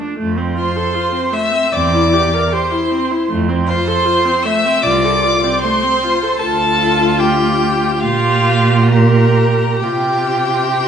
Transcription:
0.00 0.18 D4 medium
0.18 0.84 F2 medium
0.18 0.38 A3 medium
0.37 0.56 C4 medium
0.55 0.78 F4 medium
0.55 1.35 C6 loud
0.59 1.35 C5 medium
0.76 0.96 A4 medium
0.94 1.14 F4 medium
1.12 1.33 C4 medium
1.32 1.53 A3 medium
1.32 1.74 E5 medium
1.32 1.74 E6 loud
1.51 1.71 C4 medium
1.72 2.40 E2 medium
1.72 1.94 C4 medium
1.72 2.56 D5 medium
1.72 2.52 D6 loud
1.92 2.14 E4 medium
2.13 2.35 G4 medium
2.34 2.54 A#4 medium
2.52 2.73 G4 medium
2.52 3.31 C5 medium
2.52 3.29 C6 medium
2.71 2.93 E4 medium
2.91 3.13 C4 medium
3.11 3.29 E4 medium
3.30 3.94 F2 medium
3.30 3.50 A3 medium
3.48 3.69 C4 medium
3.66 3.89 F4 medium
3.66 4.47 C5 loud
3.66 4.45 C6 loud
3.87 4.06 A4 medium
4.05 4.27 F4 medium
4.25 4.46 C4 medium
4.43 4.66 A3 medium
4.43 4.85 E5 loud
4.43 4.83 E6 loud
4.65 4.83 C4 medium
4.81 5.49 C2 medium
4.81 5.06 F4 medium
4.81 5.61 D5 medium
4.81 5.61 D6 loud
5.05 5.25 A4 medium
5.24 5.45 F4 medium
5.44 5.65 C4 medium
5.60 6.42 C5 medium
5.60 6.38 C6 loud
5.64 5.85 A3 medium
5.83 6.05 C4 medium
6.03 6.24 F4 medium
6.23 6.42 A4 medium
6.39 8.04 D2 medium
6.39 7.21 A4 loud
6.39 7.20 A5 loud
6.43 7.99 F4 medium
7.19 8.02 G4 medium
7.19 8.01 G5 loud
8.00 9.82 A#2 medium
8.00 8.93 F4 medium
8.00 8.91 G4 medium
8.00 8.92 F5 loud
8.91 9.84 G4 medium
8.91 9.79 A#4 medium
8.91 9.81 A#5 medium
9.79 10.87 C3 medium
9.79 10.62 F4 medium
9.79 10.87 G4 medium
9.79 10.87 G5 loud
10.72 10.87 G4 medium

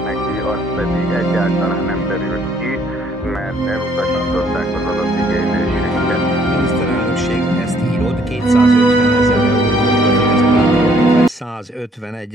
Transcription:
0.00 3.18 C2 soft
0.00 3.18 C3 soft
0.00 0.77 G3 medium
0.00 3.18 G3 medium
0.00 3.17 C4 medium
0.00 3.17 C4 soft
0.00 3.19 C4 medium
0.00 3.17 D#4 soft
0.00 3.18 D#4 medium
0.00 0.79 G4 medium
0.00 3.18 C5 medium
0.00 0.76 G5 medium
0.00 3.18 D6 medium
0.00 impact medium
0.16 1.95 D6 medium
0.31 taiko medium
0.76 1.97 F3 medium
0.76 2.01 F4 medium
0.76 1.99 F5 medium
0.76 taiko medium
1.84 taiko medium
1.98 3.22 D#3 medium
1.98 3.22 D#4 medium
1.98 3.19 D#5 medium
2.30 taiko medium
2.76 taiko medium
3.21 8.11 F1 medium
3.21 7.95 C3 medium
3.21 7.95 F3 medium
3.21 8.07 F3 medium
3.21 8.07 C4 medium
3.21 7.96 C4 medium
3.21 8.07 C4 medium
3.21 8.07 D#4 medium
3.21 7.96 D#4 medium
3.21 8.07 C5 medium
3.21 8.11 F5 medium
3.21 taiko medium
3.51 4.40 C4 medium
3.51 4.47 C5 medium
3.51 4.39 C6 medium
3.51 taiko low soft
3.98 taiko low soft
4.14 5.94 D#5 soft
4.14 5.94 D#6 medium
4.14 taiko low medium
4.30 taiko medium
4.44 5.67 G#3 medium
4.44 5.66 G#4 medium
4.44 5.66 G#5 medium
4.44 taiko low medium
4.75 taiko medium
5.21 taiko medium
5.52 taiko low soft
5.65 6.89 G3 medium
5.65 6.91 G4 medium
5.65 6.88 G5 loud
5.65 taiko medium
5.96 7.77 F5 soft
5.96 7.76 F6 medium
5.96 taiko low medium
6.44 taiko low soft
6.59 taiko low medium
6.75 taiko medium
6.89 8.12 F3 medium
6.89 8.12 F4 medium
6.89 8.11 F5 medium
6.89 taiko low medium
7.20 taiko medium
7.51 taiko high medium
7.67 taiko high medium
7.82 taiko mid medium
7.97 taiko low medium
8.10 11.28 G#1 medium
8.10 11.28 G#2 medium
8.10 11.28 D#3 medium
8.10 11.28 B3 medium
8.10 11.28 D#4 medium
8.10 11.28 D#5 medium
8.10 11.28 B5 medium
8.10 taiko medium
8.41 9.30 B3 loud
8.41 9.37 B4 loud
8.41 9.29 B5 loud
8.41 taiko low medium
8.89 taiko low soft
9.04 taiko low medium
9.19 taiko medium
9.33 10.56 G3 loud
9.33 10.56 G4 loud
9.33 10.56 G5 loud
9.33 taiko low medium
9.65 taiko medium
10.11 taiko medium
10.42 taiko low soft
10.56 11.28 F3 medium
10.56 11.28 F4 medium
10.56 11.28 F5 medium
10.56 taiko medium
10.88 taiko low medium

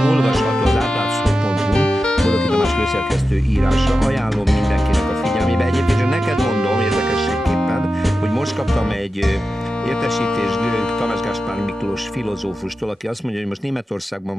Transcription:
0.00 0.32 C3 medium
0.00 0.82 C4 loud
0.00 0.22 D4 medium
0.21 0.37 F4 medium
0.34 0.79 A2 medium
0.34 0.65 A4 medium
0.34 kick soft
0.34 snare medium
0.34 hi-hat pedal medium
0.65 0.82 G4 medium
0.65 kick medium
0.65 snare soft
0.80 1.24 A#2 medium
0.80 3.35 D4 loud
0.80 1.26 F4 medium
0.80 brush sweep medium
0.80 kick soft
0.80 snare soft
1.25 1.70 G#2 medium
1.25 kick soft
1.25 snare medium
1.25 hi-hat pedal medium
1.57 snare soft
1.72 2.00 G2 medium
1.72 2.02 G4 loud
1.72 brush sweep medium
1.72 kick soft
1.72 snare soft
2.02 2.21 A#4 loud
2.02 muted upright bass stroke soft
2.17 2.62 F2 medium
2.17 2.51 C5 medium
2.17 kick soft
2.17 snare medium
2.17 hi-hat pedal medium
2.49 2.66 G#4 loud
2.64 3.08 D2 medium
2.64 3.10 F4 loud
2.64 brush sweep soft
2.64 kick soft
2.64 snare soft
3.09 3.54 C2 medium
3.09 kick soft
3.09 snare medium
3.09 hi-hat pedal medium
3.55 4.00 F1 medium
3.55 4.28 C4 loud
3.71 snare medium
3.86 snare medium
4.01 4.46 A1 medium
4.01 hi-hat pedal medium
4.01 high tom medium
4.17 high tom medium
4.31 high tom medium
4.47 4.92 C2 medium
4.47 4.95 C4 medium
4.47 5.36 D#4 medium
4.47 brush sweep soft
4.47 kick medium
4.47 snare soft
4.47 crash medium
4.63 snare soft
4.77 snare soft
4.93 5.39 D#2 medium
4.93 5.22 A#3 medium
4.93 kick soft
4.93 snare medium
4.93 hi-hat pedal medium
5.23 5.68 C4 medium
5.23 snare soft
5.39 5.87 F2 medium
5.39 6.39 F4 loud
5.39 brush sweep soft
5.39 kick soft
5.39 snare soft
5.73 snare soft
5.88 6.37 G#2 medium
5.88 kick soft
5.88 snare medium
5.88 hi-hat pedal medium
6.22 snare soft
6.38 6.89 G2 medium
6.38 6.94 C4 medium
6.38 7.47 G4 loud
6.38 brush sweep soft
6.38 kick soft
6.38 snare soft
6.91 7.44 D#2 medium
6.91 7.30 A#3 medium
6.91 kick soft
6.91 snare medium
6.91 hi-hat pedal medium
7.28 7.86 C4 medium
7.28 snare soft
7.45 8.03 F2 medium
7.45 8.67 D#4 medium
7.45 brush sweep soft
7.45 kick soft
7.45 snare soft
8.04 8.66 G2 medium
8.04 kick soft
8.04 snare medium
8.04 hi-hat pedal medium
8.47 snare soft
8.67 8.92 A#1 medium
8.67 8.92 A#3 medium
8.67 8.93 D4 medium
8.67 kick soft
8.67 snare medium
9.22 12.85 A#1 medium
9.22 12.85 A#3 medium
9.22 12.87 D4 medium
9.22 kick medium
9.22 crash medium

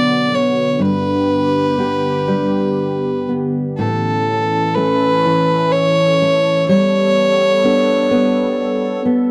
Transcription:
0.00 0.80 B2 medium
0.00 3.74 D3 medium
0.00 0.90 F#3 medium
0.00 0.31 B3 medium
0.00 3.74 B3 medium
0.00 1.78 D4 medium
0.00 0.76 F#4 medium
0.00 0.90 F#4 medium
0.00 0.36 D5 medium
0.32 1.78 B3 medium
0.32 0.83 C#5 medium
0.79 3.78 G2 medium
0.79 3.76 G4 medium
0.79 3.30 B4 medium
1.78 3.28 B3 soft
1.78 3.89 D4 soft
1.78 3.89 G4 soft
2.28 3.88 G3 medium
3.29 3.88 B3 soft
3.78 6.69 A2 medium
3.78 6.66 E3 medium
3.78 6.66 C#4 medium
3.78 4.77 A4 medium
3.78 9.31 A4 medium
4.75 6.22 A3 medium
4.75 6.79 C#4 medium
4.75 7.65 A4 medium
4.75 5.74 B4 medium
5.26 6.69 E3 medium
5.72 6.68 C#5 loud
6.22 7.64 A3 medium
6.68 9.31 G3 medium
6.68 9.31 B3 medium
6.68 9.01 C#5 loud
7.64 8.10 B3 medium
7.64 9.31 D4 medium
7.64 9.31 A4 medium
8.11 9.04 B3 medium
9.05 9.31 B3 medium

